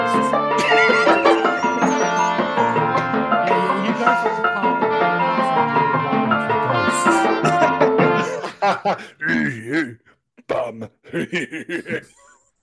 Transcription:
Already playing: upright bass A#1, grand piano A#3 C5 F5, trumpet section A4 C5
0.14 upright bass D2, cowbell, high conga, low timbale, low agogo
0.32 grand piano D4 D5 D6, trumpet section A4 D5
0.51 cowbell, high conga, low agogo, claves
0.68 grand piano A3 A4 A5, trumpet section D5 F5, high conga
0.88 cowbell, high conga, low timbale, low agogo
1.05 upright bass F2, grand piano F4 F5, trumpet section E5 G5, cowbell, high bongo, high timbale, low agogo, claves
1.09 grand piano F6
1.25 grand piano A3 A4 A5, trumpet section C5 G5, cowbell, high bongo, high conga, high timbale
1.37 trumpet section G5
1.43 upright bass E2, grand piano F4 F5 F6, trumpet section D5 F5, high bongo, high conga, low timbale
1.63 upright bass F2, cowbell, high conga, low timbale, low agogo, claves
1.82 grand piano A3 A4 A5, cowbell, low bongo, high conga, low timbale
1.89 trumpet section A3 D4
2.00 grand piano F3 F4 F5, cowbell, high conga, low agogo
2.19 high conga, low agogo, claves
2.38 grand piano C4 C5 C6, cowbell, high conga, low timbale
2.57 upright bass A#1, grand piano A#3 A#4 A#5, high conga, low agogo
2.76 trumpet section C4 F4, cowbell, high conga, low conga, low agogo, claves
2.94 grand piano C4 C5 C6, high conga, low conga
3.13 upright bass D2, cowbell, high conga, low timbale, low agogo
3.31 trumpet section A3 D4, grand piano F4 F5 F6, high conga
3.51 cowbell, high conga, low agogo, claves
3.69 grand piano C4 C5 C6, high conga
3.88 cowbell, high conga, low timbale, low agogo
4.06 upright bass F2, grand piano F4 F5 F6, cowbell, low agogo, claves
4.24 grand piano A3 A4 A5, cowbell, high conga
4.44 upright bass E2, grand piano F4 F5 F6, high conga
4.62 upright bass F2, cowbell, high conga, low timbale, low agogo, claves
4.81 grand piano A3 A4 A5, cowbell, high conga
4.89 trumpet section A#3 D4
5.00 grand piano F3 F4 F5, cowbell, high conga, low agogo
5.19 trumpet section A3 C4, high conga, low agogo, claves
5.37 grand piano C4 C5 C6, cowbell, high conga, low timbale
5.56 upright bass A#1, grand piano A#3 A#4 A#5, high conga, low agogo
5.64 trumpet section A#3 F4
5.75 cowbell, high conga, low conga, low agogo, claves
5.93 trumpet section A3 C4, grand piano C4 C5 C6, high conga, low conga
6.12 upright bass D2, cowbell, high conga, low timbale, low agogo
6.24 trumpet section E4
6.30 trumpet section A3 D4, grand piano F4 F5 F6, high conga
6.49 cowbell, high conga, low agogo, claves
6.69 grand piano C4 C5 C6, trumpet section D4 F4, high conga
6.87 cowbell, high conga, low timbale, low agogo
7.05 upright bass F2, grand piano F4 F5 F6, trumpet section G4, cowbell, high conga, high timbale, low agogo, claves
7.09 trumpet section E4
7.24 grand piano A3 A4 A5, trumpet section C4 G4, cowbell, high conga, high timbale
7.43 trumpet section D4 F4, grand piano F4 F5 F6, low conga
7.61 upright bass F2, cowbell, low conga, low timbale, low agogo, claves
7.81 grand piano A3 A4 A5, cowbell, low conga, low timbale
7.98 upright bass F1, grand piano F3 C4 F4 A4 C5 F5, trumpet section F4, low bongo, low conga, low timbale, claves

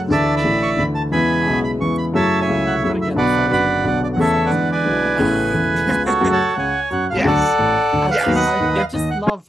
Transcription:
0.08 grand piano D2 D3 E3 A3, bandoneon D5 A5
0.12 grand piano E4, bandoneon E5
0.36 bandoneon D5 E5 B5
0.42 grand piano A1 A2 D3 E3 A3 E4
0.63 bandoneon C#6
0.76 grand piano D2 D3 E3 A3, bandoneon B5
0.80 grand piano E4
0.95 bandoneon A5
1.11 grand piano E2 C#3 E3 G#3 B3 E4, bandoneon G#5 B5
1.44 grand piano B1 B2 C#3 G#3 B3 E4
1.64 bandoneon B5
1.79 grand piano E2 C#3 E3 G#3 B3 E4, bandoneon C#6
1.98 bandoneon B5
2.12 grand piano F#2 C#3 F#3 A3, bandoneon C#5 E5 A5
2.17 grand piano E4
2.41 bandoneon C#5 E5 G#5
2.47 grand piano C#2 C#3 F#3 A3
2.51 grand piano E4
2.67 bandoneon F#5
2.82 grand piano F#2 C#3 F#3 A3 E4, bandoneon E5
3.01 bandoneon E5
3.14 grand piano B1 B2 D3 F#3 B3 F#4, bandoneon B4 D5 F#5
3.48 grand piano F#1 F#2 D3 F#3 B3
3.52 grand piano F#4, bandoneon D5 F#5 B5
3.82 grand piano B1 B2 D3 F#3 B3 F#4
3.87 bandoneon F#5
4.04 bandoneon D5
4.14 grand piano E2, bandoneon F#5
4.18 grand piano C#3 E3 A3 E4, bandoneon A4 C#5 E5
4.46 bandoneon B4 D5 F#5
4.50 grand piano E2 D3 E3 G#3 B3
4.54 grand piano E4
4.72 bandoneon B4 D5 G#5
4.84 grand piano B1 B2 D3 G#3 B3 E4
5.18 grand piano A1 A2 C#3 A3 B3 E4
5.52 grand piano E1 E2 C#3 A3 B3 E4
5.86 grand piano C#2 C#3 G#3 B3 F4
6.07 bandoneon F#4 A4 C#5
6.21 grand piano F#2 C#3 F#3 A3 F#4
6.32 bandoneon C#5 F#5 A5
6.56 grand piano C#2 C#3, bandoneon C#5 G#5
6.91 grand piano F#2 F#3, bandoneon F#5
7.10 grand piano B1, bandoneon F5
7.16 grand piano C2
7.20 grand piano C#2 D3
7.25 grand piano D2 F#3 A3 F#4, bandoneon A4 D5 F#5
7.59 grand piano A1 A2
7.93 grand piano D2 D3
8.11 bandoneon B4 F5
8.26 grand piano D#2 D#3 F#3 B3 F#4
8.35 bandoneon B4 D#5 F#5
8.60 grand piano D#2 D#3, bandoneon F#5
8.77 bandoneon F5
8.93 grand piano D#2 D#3, bandoneon D#5
9.10 bandoneon F#5
9.26 grand piano C#2 C#3 F3 G#3

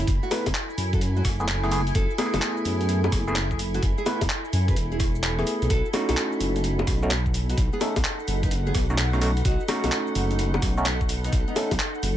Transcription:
Already playing: ambient pad E4 A4 G#5 B5
0.07 detuned saw bass F#1, kick, closed hi-hat, shaker
0.23 nylon-string guitar A3 F#4, shaker
0.31 tine electric piano A3 B3 E4 B4, open hi-hat, high bongo, shaker
0.46 detuned saw bass F#1, kick, closed hi-hat, high bongo, shaker
0.55 clap, closed hi-hat, shaker
0.70 shaker
0.78 detuned saw bass F#2, open hi-hat, shaker
0.93 nylon-string guitar F#4 A4, kick, closed hi-hat, shaker
1.01 closed hi-hat, shaker
1.17 nylon-string guitar A3 F#4, shaker
1.25 detuned saw bass F#1, kick, cross-stick, open hi-hat, shaker
1.40 tine electric piano A3 B3 E4 G#4, shaker
1.48 clap, closed hi-hat, shaker
1.63 tine electric piano A3 B3 E4 G#4, cross-stick, shaker
1.71 tine electric piano A3 B3 E4 G#4, open hi-hat, shaker
1.87 closed hi-hat, shaker
1.95 detuned saw bass F#1, nylon-string guitar F#4 A4, kick, closed hi-hat, shaker
2.10 shaker
2.18 tine electric piano A3 B3 E4 G#4, open hi-hat, high bongo, shaker
2.34 detuned saw bass F#1, nylon-string guitar F#4 A4, closed hi-hat, high bongo, shaker
2.42 clap, closed hi-hat, shaker
2.57 shaker
2.65 detuned saw bass F#2, open hi-hat, shaker
2.81 closed hi-hat, shaker
2.89 closed hi-hat, shaker
3.04 high bongo, shaker
3.12 detuned saw bass F#1, kick, cross-stick, open hi-hat, shaker
3.28 tine electric piano A3 B3 E4 G#4, shaker
3.36 clap, closed hi-hat, shaker
3.51 kick, shaker
3.59 open hi-hat, shaker
3.74 nylon-string guitar A3 F#4, closed hi-hat, shaker
3.83 detuned saw bass F#1, kick, closed hi-hat, shaker
3.98 nylon-string guitar E4 G#4, shaker
4.06 tine electric piano A3 B3 E4 B4, open hi-hat, high bongo, shaker
4.21 detuned saw bass F#1, kick, closed hi-hat, high bongo, shaker
4.30 clap, closed hi-hat, shaker
4.45 shaker
4.53 detuned saw bass F#2, open hi-hat, shaker
4.68 nylon-string guitar G#4 B4, kick, closed hi-hat, shaker
4.76 detuned saw bass E1, closed hi-hat, shaker
4.92 nylon-string guitar E4 G#4, shaker
5.00 kick, cross-stick, open hi-hat, shaker
5.15 shaker
5.23 clap, closed hi-hat, shaker
5.39 tine electric piano A3 B3 E4 G#4, cross-stick, shaker
5.47 open hi-hat, shaker
5.62 detuned saw bass B1, closed hi-hat, shaker
5.70 detuned saw bass B1, ambient pad D#4, nylon-string guitar F#4 A4, kick, closed hi-hat, shaker
5.85 shaker
5.94 tine electric piano A3 C#4 D#4 F#4, open hi-hat, high bongo, shaker
6.09 detuned saw bass B1, nylon-string guitar F#4 A4, ambient pad F#5, closed hi-hat, high bongo, shaker
6.17 clap, closed hi-hat, shaker
6.32 shaker
6.40 detuned saw bass F#1, open hi-hat, shaker
6.56 closed hi-hat, shaker
6.64 closed hi-hat, shaker
6.79 high bongo, shaker
6.87 detuned saw bass B1, kick, cross-stick, open hi-hat, shaker
7.03 tine electric piano A3 C#4 D#4 F#4, shaker
7.11 clap, closed hi-hat, shaker
7.26 kick, shaker
7.34 open hi-hat, shaker
7.49 nylon-string guitar D#4 F#4, closed hi-hat, shaker
7.58 detuned saw bass B1, kick, closed hi-hat, shaker
7.73 nylon-string guitar B3 G#4, shaker
7.81 tine electric piano A3 C#4 D#4 A4, open hi-hat, high bongo, shaker
7.96 detuned saw bass B1, kick, closed hi-hat, high bongo, shaker
8.04 clap, closed hi-hat, shaker
8.20 shaker
8.28 detuned saw bass F#1, open hi-hat, shaker
8.43 nylon-string guitar D#4 B4, kick, closed hi-hat, shaker
8.51 closed hi-hat, shaker
8.67 nylon-string guitar B3 G#4, shaker
8.75 detuned saw bass B1, kick, cross-stick, open hi-hat, shaker
8.90 tine electric piano A3 C#4 D#4 F#4, shaker
8.98 clap, closed hi-hat, shaker
9.13 tine electric piano A3 C#4 D#4 F#4, cross-stick, shaker
9.21 tine electric piano A3 C#4 D#4 F#4, open hi-hat, shaker
9.37 closed hi-hat, shaker
9.45 detuned saw bass B1, nylon-string guitar D#4 F#4, kick, closed hi-hat, shaker
9.60 shaker
9.68 tine electric piano A3 C#4 D#4 F#4, open hi-hat, high bongo, shaker
9.84 detuned saw bass B1, nylon-string guitar D#4 F#4, closed hi-hat, high bongo, shaker
9.92 clap, closed hi-hat, shaker
10.07 shaker
10.15 detuned saw bass F#1, open hi-hat, shaker
10.31 closed hi-hat, shaker
10.39 closed hi-hat, shaker
10.54 high bongo, shaker
10.62 detuned saw bass B1, kick, cross-stick, open hi-hat, shaker
10.78 tine electric piano A3 C#4 D#4 F#4, shaker
10.86 clap, closed hi-hat, shaker
11.01 kick, shaker
11.09 open hi-hat, shaker
11.24 nylon-string guitar B3 D#4, closed hi-hat, shaker
11.33 detuned saw bass B1, kick, closed hi-hat, shaker
11.48 nylon-string guitar B3 D#4, shaker
11.56 tine electric piano A3 C#4 D#4 A4, open hi-hat, high bongo, shaker
11.71 detuned saw bass B1, kick, closed hi-hat, high bongo, shaker
11.79 clap, closed hi-hat, shaker
11.95 shaker
12.03 detuned saw bass F#1, open hi-hat, shaker

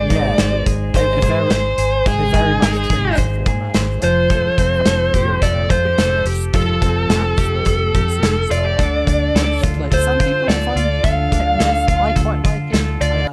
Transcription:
Already playing: clean electric guitar G#3 C4 D#4 C5, lead electric guitar D5
0.10 fingered electric bass G#1, clean electric guitar D#4, kick, closed hi-hat
0.38 fingered electric bass G#1, clean electric guitar C5, snare, closed hi-hat
0.66 fingered electric bass G#1, clean electric guitar G#4, kick, closed hi-hat
0.94 fingered electric bass G#1, clean electric guitar C5, lead electric guitar C5, kick, closed hi-hat
1.22 fingered electric bass G#2, clean electric guitar G#4, kick, closed hi-hat
1.50 fingered electric bass G#1, clean electric guitar C5, lead electric guitar C5, snare, closed hi-hat
1.78 fingered electric bass G#1, clean electric guitar G#4, closed hi-hat
2.06 fingered electric bass G#1, clean electric guitar G#3 C5, lead electric guitar G#4, kick, closed hi-hat
2.33 fingered electric bass G#1, clean electric guitar D#4, kick, closed hi-hat
2.62 fingered electric bass G#1, clean electric guitar A#4, snare, closed hi-hat
2.76 clean electric guitar C5
2.90 fingered electric bass G#1, clean electric guitar G#4, kick, closed hi-hat
3.17 fingered electric bass G#1, clean electric guitar C5, kick, closed hi-hat
3.46 fingered electric bass G#2, clean electric guitar G#4, kick, closed hi-hat
3.74 fingered electric bass G#1, clean electric guitar C5, snare, closed hi-hat
4.02 fingered electric bass F1, clean electric guitar F3, lead electric guitar C5, closed hi-hat
4.30 clean electric guitar F3 A4, kick, closed hi-hat
4.58 fingered electric bass F1, clean electric guitar C4, kick, closed hi-hat
4.85 fingered electric bass F1, clean electric guitar A4, snare, closed hi-hat
5.14 fingered electric bass F1, clean electric guitar G4, kick, closed hi-hat
5.42 fingered electric bass F1, clean electric guitar A4, lead electric guitar D5, kick, closed hi-hat
5.70 fingered electric bass F2, clean electric guitar F4, lead electric guitar C5, kick, closed hi-hat
5.85 clean electric guitar G4
5.98 fingered electric bass F1, clean electric guitar A4, snare, closed hi-hat
6.25 fingered electric bass F1, clean electric guitar G4, closed hi-hat
6.53 fingered electric bass F1, clean electric guitar F3 A4, lead electric guitar A4, kick, closed hi-hat
6.82 fingered electric bass F1, clean electric guitar C4, kick, closed hi-hat
7.10 fingered electric bass F1, clean electric guitar A4, snare, closed hi-hat
7.38 fingered electric bass F1, clean electric guitar G4, kick, closed hi-hat
7.65 fingered electric bass F1, clean electric guitar A4, kick, closed hi-hat
7.95 fingered electric bass F2, clean electric guitar G4, kick, closed hi-hat
8.22 fingered electric bass F1, clean electric guitar A4, snare, closed hi-hat
8.50 fingered electric bass F1, clean electric guitar F4, lead electric guitar D5, closed hi-hat
8.65 clean electric guitar G4
8.78 fingered electric bass D2, clean electric guitar D3 A4, kick, closed hi-hat
9.06 fingered electric bass D2, clean electric guitar D4, kick, closed hi-hat
9.35 fingered electric bass D2, clean electric guitar A4, snare, closed hi-hat
9.63 fingered electric bass D2, clean electric guitar F4, kick, closed hi-hat
9.91 fingered electric bass D2, clean electric guitar A4, lead electric guitar C5, kick, closed hi-hat
10.20 fingered electric bass D3, clean electric guitar F4, kick, closed hi-hat
10.48 fingered electric bass D2, clean electric guitar A4, lead electric guitar D5, snare, closed hi-hat
10.76 fingered electric bass D2, clean electric guitar F4, closed hi-hat
11.04 fingered electric bass D2, clean electric guitar D3 A4, lead electric guitar F5, kick, closed hi-hat
11.32 fingered electric bass D2, clean electric guitar D4, kick, closed hi-hat
11.59 fingered electric bass D2, clean electric guitar A4, snare, closed hi-hat
11.88 fingered electric bass D2, clean electric guitar F4, kick, closed hi-hat
12.16 fingered electric bass D2, clean electric guitar A4, kick, closed hi-hat
12.44 fingered electric bass D3, clean electric guitar F4, kick, closed hi-hat
12.72 fingered electric bass D2, clean electric guitar A4, snare, closed hi-hat
13.01 fingered electric bass D2, clean electric guitar F4, lead electric guitar D5, closed hi-hat

